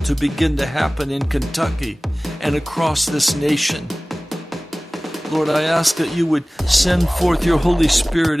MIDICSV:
0, 0, Header, 1, 3, 480
1, 0, Start_track
1, 0, Key_signature, -6, "minor"
1, 0, Tempo, 413793
1, 1886, Time_signature, 4, 2, 24, 8
1, 9609, End_track
2, 0, Start_track
2, 0, Title_t, "Wobble bass"
2, 0, Program_c, 0, 39
2, 7645, Note_on_c, 0, 27, 95
2, 7988, Note_off_c, 0, 27, 0
2, 8007, Note_on_c, 0, 37, 95
2, 8468, Note_off_c, 0, 37, 0
2, 8487, Note_on_c, 0, 27, 99
2, 8587, Note_off_c, 0, 27, 0
2, 8605, Note_on_c, 0, 29, 99
2, 9067, Note_off_c, 0, 29, 0
2, 9085, Note_on_c, 0, 30, 100
2, 9307, Note_off_c, 0, 30, 0
2, 9326, Note_on_c, 0, 27, 102
2, 9428, Note_off_c, 0, 27, 0
2, 9609, End_track
3, 0, Start_track
3, 0, Title_t, "Drums"
3, 205, Note_on_c, 9, 42, 79
3, 321, Note_off_c, 9, 42, 0
3, 327, Note_on_c, 9, 38, 41
3, 443, Note_off_c, 9, 38, 0
3, 445, Note_on_c, 9, 36, 95
3, 561, Note_off_c, 9, 36, 0
3, 685, Note_on_c, 9, 38, 53
3, 685, Note_on_c, 9, 42, 85
3, 801, Note_off_c, 9, 38, 0
3, 801, Note_off_c, 9, 42, 0
3, 925, Note_on_c, 9, 36, 97
3, 925, Note_on_c, 9, 38, 52
3, 1041, Note_off_c, 9, 36, 0
3, 1041, Note_off_c, 9, 38, 0
3, 1165, Note_on_c, 9, 42, 82
3, 1281, Note_off_c, 9, 42, 0
3, 1405, Note_on_c, 9, 36, 96
3, 1521, Note_off_c, 9, 36, 0
3, 1645, Note_on_c, 9, 38, 55
3, 1645, Note_on_c, 9, 42, 81
3, 1761, Note_off_c, 9, 38, 0
3, 1761, Note_off_c, 9, 42, 0
3, 1885, Note_on_c, 9, 36, 93
3, 1886, Note_on_c, 9, 38, 58
3, 2001, Note_off_c, 9, 36, 0
3, 2002, Note_off_c, 9, 38, 0
3, 2125, Note_on_c, 9, 42, 81
3, 2241, Note_off_c, 9, 42, 0
3, 2365, Note_on_c, 9, 36, 95
3, 2481, Note_off_c, 9, 36, 0
3, 2605, Note_on_c, 9, 38, 66
3, 2605, Note_on_c, 9, 42, 86
3, 2721, Note_off_c, 9, 38, 0
3, 2721, Note_off_c, 9, 42, 0
3, 2845, Note_on_c, 9, 36, 97
3, 2845, Note_on_c, 9, 38, 68
3, 2961, Note_off_c, 9, 36, 0
3, 2961, Note_off_c, 9, 38, 0
3, 3086, Note_on_c, 9, 42, 79
3, 3202, Note_off_c, 9, 42, 0
3, 3208, Note_on_c, 9, 38, 59
3, 3324, Note_off_c, 9, 38, 0
3, 3325, Note_on_c, 9, 36, 98
3, 3441, Note_off_c, 9, 36, 0
3, 3566, Note_on_c, 9, 38, 70
3, 3566, Note_on_c, 9, 42, 81
3, 3682, Note_off_c, 9, 38, 0
3, 3682, Note_off_c, 9, 42, 0
3, 3805, Note_on_c, 9, 36, 96
3, 3805, Note_on_c, 9, 38, 75
3, 3921, Note_off_c, 9, 36, 0
3, 3921, Note_off_c, 9, 38, 0
3, 4046, Note_on_c, 9, 38, 75
3, 4046, Note_on_c, 9, 42, 80
3, 4162, Note_off_c, 9, 38, 0
3, 4162, Note_off_c, 9, 42, 0
3, 4285, Note_on_c, 9, 36, 93
3, 4286, Note_on_c, 9, 38, 78
3, 4401, Note_off_c, 9, 36, 0
3, 4402, Note_off_c, 9, 38, 0
3, 4526, Note_on_c, 9, 38, 86
3, 4526, Note_on_c, 9, 42, 87
3, 4642, Note_off_c, 9, 38, 0
3, 4642, Note_off_c, 9, 42, 0
3, 4765, Note_on_c, 9, 36, 100
3, 4766, Note_on_c, 9, 38, 81
3, 4881, Note_off_c, 9, 36, 0
3, 4882, Note_off_c, 9, 38, 0
3, 5005, Note_on_c, 9, 38, 82
3, 5005, Note_on_c, 9, 42, 81
3, 5121, Note_off_c, 9, 38, 0
3, 5121, Note_off_c, 9, 42, 0
3, 5245, Note_on_c, 9, 38, 83
3, 5246, Note_on_c, 9, 36, 97
3, 5361, Note_off_c, 9, 38, 0
3, 5362, Note_off_c, 9, 36, 0
3, 5485, Note_on_c, 9, 38, 90
3, 5485, Note_on_c, 9, 42, 81
3, 5601, Note_off_c, 9, 38, 0
3, 5601, Note_off_c, 9, 42, 0
3, 5725, Note_on_c, 9, 36, 97
3, 5726, Note_on_c, 9, 38, 88
3, 5841, Note_off_c, 9, 36, 0
3, 5842, Note_off_c, 9, 38, 0
3, 5848, Note_on_c, 9, 38, 82
3, 5964, Note_off_c, 9, 38, 0
3, 5965, Note_on_c, 9, 38, 98
3, 5965, Note_on_c, 9, 42, 82
3, 6081, Note_off_c, 9, 38, 0
3, 6081, Note_off_c, 9, 42, 0
3, 6087, Note_on_c, 9, 38, 80
3, 6203, Note_off_c, 9, 38, 0
3, 6205, Note_on_c, 9, 36, 95
3, 6206, Note_on_c, 9, 38, 96
3, 6321, Note_off_c, 9, 36, 0
3, 6322, Note_off_c, 9, 38, 0
3, 6327, Note_on_c, 9, 38, 90
3, 6443, Note_off_c, 9, 38, 0
3, 6445, Note_on_c, 9, 38, 103
3, 6445, Note_on_c, 9, 42, 86
3, 6561, Note_off_c, 9, 38, 0
3, 6561, Note_off_c, 9, 42, 0
3, 6567, Note_on_c, 9, 38, 87
3, 6683, Note_off_c, 9, 38, 0
3, 6685, Note_on_c, 9, 36, 101
3, 6685, Note_on_c, 9, 38, 103
3, 6801, Note_off_c, 9, 36, 0
3, 6801, Note_off_c, 9, 38, 0
3, 6807, Note_on_c, 9, 38, 91
3, 6923, Note_off_c, 9, 38, 0
3, 6925, Note_on_c, 9, 38, 101
3, 6925, Note_on_c, 9, 42, 80
3, 7041, Note_off_c, 9, 38, 0
3, 7041, Note_off_c, 9, 42, 0
3, 7047, Note_on_c, 9, 38, 94
3, 7163, Note_off_c, 9, 38, 0
3, 7645, Note_on_c, 9, 36, 123
3, 7646, Note_on_c, 9, 42, 85
3, 7646, Note_on_c, 9, 49, 100
3, 7761, Note_off_c, 9, 36, 0
3, 7762, Note_off_c, 9, 42, 0
3, 7762, Note_off_c, 9, 49, 0
3, 7885, Note_on_c, 9, 42, 54
3, 8001, Note_off_c, 9, 42, 0
3, 8007, Note_on_c, 9, 36, 110
3, 8123, Note_off_c, 9, 36, 0
3, 8126, Note_on_c, 9, 42, 87
3, 8242, Note_off_c, 9, 42, 0
3, 8365, Note_on_c, 9, 46, 103
3, 8481, Note_off_c, 9, 46, 0
3, 8605, Note_on_c, 9, 38, 123
3, 8605, Note_on_c, 9, 42, 85
3, 8721, Note_off_c, 9, 38, 0
3, 8721, Note_off_c, 9, 42, 0
3, 8846, Note_on_c, 9, 42, 52
3, 8962, Note_off_c, 9, 42, 0
3, 9086, Note_on_c, 9, 42, 84
3, 9202, Note_off_c, 9, 42, 0
3, 9326, Note_on_c, 9, 42, 55
3, 9442, Note_off_c, 9, 42, 0
3, 9565, Note_on_c, 9, 36, 127
3, 9567, Note_on_c, 9, 42, 86
3, 9609, Note_off_c, 9, 36, 0
3, 9609, Note_off_c, 9, 42, 0
3, 9609, End_track
0, 0, End_of_file